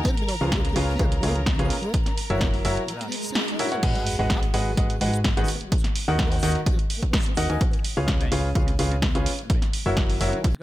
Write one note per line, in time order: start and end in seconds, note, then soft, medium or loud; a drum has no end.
0.00 3.84 A#4 medium
0.00 3.84 A#5 medium
0.05 kick loud
0.05 closed hi-hat medium
0.17 closed hi-hat medium
0.29 open hi-hat loud
0.41 0.74 C#2 loud
0.41 0.65 C#3 medium
0.41 0.65 F4 medium
0.41 0.65 G#4 medium
0.41 0.65 B4 medium
0.41 0.65 C#5 medium
0.41 0.65 F5 loud
0.52 kick loud
0.52 snare loud
0.52 closed hi-hat medium
0.65 closed hi-hat medium
0.76 0.97 C#2 medium
0.76 0.92 C#3 loud
0.76 0.91 F4 medium
0.76 0.91 G#4 medium
0.76 0.91 B4 medium
0.76 0.92 C#5 medium
0.76 0.92 F5 loud
0.76 open hi-hat loud
0.99 1.21 C#2 medium
0.99 1.15 C#3 medium
0.99 1.15 F4 medium
0.99 1.15 G#4 medium
0.99 1.15 B4 medium
0.99 1.15 C#5 medium
0.99 1.15 F5 medium
0.99 kick loud
0.99 closed hi-hat medium
1.12 closed hi-hat medium
1.23 1.57 C#2 loud
1.23 1.39 C#3 medium
1.23 1.39 F4 medium
1.23 1.39 G#4 medium
1.23 1.39 B4 medium
1.23 1.39 C#5 medium
1.23 1.39 F5 loud
1.23 open hi-hat loud
1.36 closed hi-hat soft
1.46 kick loud
1.46 snare loud
1.46 closed hi-hat medium
1.59 1.71 C#2 medium
1.59 1.74 C#3 medium
1.59 1.74 F4 medium
1.59 1.74 G#4 medium
1.59 1.74 B4 medium
1.59 1.74 C#5 medium
1.59 1.74 F5 loud
1.59 closed hi-hat medium
1.70 open hi-hat loud
1.83 closed hi-hat soft
1.94 kick loud
1.94 closed hi-hat medium
2.06 snare soft
2.06 closed hi-hat medium
2.17 open hi-hat loud
2.30 2.63 F#1 medium
2.30 2.62 F#3 medium
2.30 2.62 E4 medium
2.30 2.62 F#4 medium
2.30 2.62 A#4 medium
2.30 2.62 C#5 medium
2.30 2.62 E5 loud
2.30 closed hi-hat soft
2.41 kick loud
2.41 snare loud
2.41 closed hi-hat medium
2.54 open hi-hat medium
2.65 2.78 F#1 loud
2.65 2.80 F#3 medium
2.65 2.80 E4 medium
2.65 2.80 F#4 medium
2.65 2.80 A#4 medium
2.65 2.80 C#5 medium
2.65 2.80 E5 loud
2.65 open hi-hat loud
2.77 closed hi-hat soft
2.88 closed hi-hat medium
2.88 swell medium
3.01 closed hi-hat medium
3.12 open hi-hat loud
3.25 closed hi-hat soft
3.35 snare loud
3.35 closed hi-hat medium
3.48 closed hi-hat medium
3.59 3.69 E4 medium
3.59 3.69 F#4 medium
3.59 3.69 A#4 medium
3.59 3.69 C#5 medium
3.59 3.69 E5 loud
3.59 open hi-hat loud
3.72 3.82 E4 medium
3.72 3.81 F#4 medium
3.72 3.82 A#4 medium
3.72 3.82 C#5 medium
3.72 3.81 F#5 medium
3.72 closed hi-hat soft
3.83 4.17 G#1 loud
3.83 4.14 G#3 loud
3.83 4.14 F#4 medium
3.83 4.14 G#4 medium
3.83 4.14 B4 medium
3.83 4.14 D#5 medium
3.83 4.14 F#5 loud
3.83 kick loud
3.83 closed hi-hat medium
3.83 crash loud
3.83 sub drop medium
3.95 closed hi-hat medium
4.07 open hi-hat loud
4.19 4.52 G#1 loud
4.19 4.43 G#3 medium
4.19 4.43 F#4 medium
4.19 4.43 G#4 medium
4.19 4.43 B4 medium
4.19 4.43 D#5 medium
4.19 4.43 F#5 loud
4.30 kick loud
4.30 snare loud
4.30 closed hi-hat medium
4.43 closed hi-hat medium
4.54 4.75 G#1 medium
4.54 4.69 G#3 loud
4.54 4.69 F#4 medium
4.54 4.69 G#4 medium
4.54 4.69 B4 medium
4.54 4.69 D#5 medium
4.54 4.69 F#5 loud
4.54 open hi-hat loud
4.77 4.99 G#1 loud
4.77 4.93 G#3 medium
4.77 4.93 F#4 medium
4.77 4.93 G#4 medium
4.77 4.93 B4 medium
4.77 4.93 D#5 medium
4.77 4.93 F#5 medium
4.77 kick loud
4.77 closed hi-hat medium
4.90 closed hi-hat medium
5.01 5.35 G#2 loud
5.01 5.17 G#3 medium
5.01 5.17 F#4 medium
5.01 5.17 G#4 medium
5.01 5.17 B4 medium
5.01 5.17 D#5 medium
5.01 5.17 F#5 medium
5.01 open hi-hat loud
5.14 closed hi-hat soft
5.24 kick loud
5.24 snare loud
5.24 closed hi-hat medium
5.37 5.45 G#1 loud
5.37 5.47 D#3 loud
5.37 5.47 F#4 medium
5.37 5.47 G#4 medium
5.37 5.47 B4 medium
5.37 5.47 D#5 medium
5.37 5.47 F#5 loud
5.37 closed hi-hat medium
5.48 open hi-hat loud
5.61 closed hi-hat soft
5.72 kick loud
5.72 closed hi-hat medium
5.84 snare soft
5.84 closed hi-hat medium
5.96 open hi-hat loud
6.08 6.41 D#2 loud
6.08 6.40 D#3 medium
6.08 6.40 D#4 medium
6.08 6.40 F#4 medium
6.08 6.40 A#4 medium
6.08 6.40 D#5 medium
6.08 6.40 F#5 loud
6.19 kick loud
6.19 snare loud
6.19 closed hi-hat medium
6.32 open hi-hat medium
6.43 6.56 D#2 medium
6.43 6.58 D#3 loud
6.43 6.58 D#4 medium
6.43 6.58 F#4 medium
6.43 6.58 A#4 medium
6.43 6.58 D#5 medium
6.43 6.58 F#5 loud
6.43 open hi-hat loud
6.55 closed hi-hat soft
6.66 kick loud
6.66 closed hi-hat medium
6.79 closed hi-hat medium
6.90 open hi-hat loud
7.03 kick medium
7.03 closed hi-hat soft
7.13 kick loud
7.13 snare loud
7.13 closed hi-hat medium
7.26 closed hi-hat medium
7.37 7.47 D#2 loud
7.37 7.47 D#4 loud
7.37 7.47 F#4 medium
7.37 7.47 A#4 medium
7.37 7.47 D#5 medium
7.37 7.47 F#5 loud
7.37 open hi-hat loud
7.50 7.57 D#2 medium
7.50 7.60 D#4 medium
7.50 7.60 F#4 medium
7.50 7.60 A#4 medium
7.50 7.60 D#5 medium
7.50 7.60 G#5 medium
7.50 closed hi-hat soft
7.61 kick loud
7.61 closed hi-hat medium
7.73 closed hi-hat medium
7.84 open hi-hat loud
7.97 8.29 C#2 loud
7.97 8.21 C#3 medium
7.97 8.21 F4 medium
7.97 8.21 G#4 medium
7.97 8.21 B4 medium
7.97 8.21 C#5 medium
7.97 8.21 F5 loud
8.08 kick loud
8.08 snare loud
8.08 closed hi-hat medium
8.21 closed hi-hat medium
8.32 8.53 C#2 loud
8.32 8.47 C#3 loud
8.32 8.47 F4 medium
8.32 8.47 G#4 medium
8.32 8.47 B4 medium
8.32 8.47 C#5 medium
8.32 8.47 F5 loud
8.32 open hi-hat loud
8.55 8.77 C#2 loud
8.55 8.71 C#3 medium
8.55 8.71 F4 medium
8.55 8.71 G#4 medium
8.55 8.71 B4 medium
8.55 8.71 C#5 medium
8.55 8.71 F5 medium
8.55 kick loud
8.55 closed hi-hat medium
8.68 closed hi-hat medium
8.79 9.13 C#2 loud
8.79 8.95 C#3 medium
8.79 8.95 F4 medium
8.79 8.95 G#4 medium
8.79 8.95 B4 medium
8.79 8.95 C#5 medium
8.79 8.95 F5 loud
8.79 open hi-hat loud
8.91 closed hi-hat soft
9.02 kick loud
9.02 snare loud
9.02 closed hi-hat medium
9.15 9.27 C#2 loud
9.15 9.30 C#3 loud
9.15 9.30 F4 medium
9.15 9.30 G#4 medium
9.15 9.30 B4 medium
9.15 9.30 C#5 medium
9.15 9.30 F5 loud
9.15 closed hi-hat medium
9.26 open hi-hat loud
9.39 closed hi-hat soft
9.50 kick loud
9.50 closed hi-hat medium
9.62 snare soft
9.62 closed hi-hat medium
9.73 open hi-hat loud
9.86 10.18 F#1 loud
9.86 10.18 F#3 medium
9.86 10.18 E4 medium
9.86 10.18 F#4 medium
9.86 10.18 A#4 medium
9.86 10.18 C#5 medium
9.86 10.18 E5 loud
9.97 kick loud
9.97 snare loud
9.97 closed hi-hat medium
10.10 open hi-hat medium
10.21 10.34 F#1 loud
10.21 10.36 F#3 medium
10.21 10.36 E4 medium
10.21 10.36 F#4 medium
10.21 10.36 A#4 medium
10.21 10.36 C#5 medium
10.21 10.36 E5 loud
10.21 open hi-hat loud
10.33 closed hi-hat soft
10.44 kick loud
10.44 closed hi-hat medium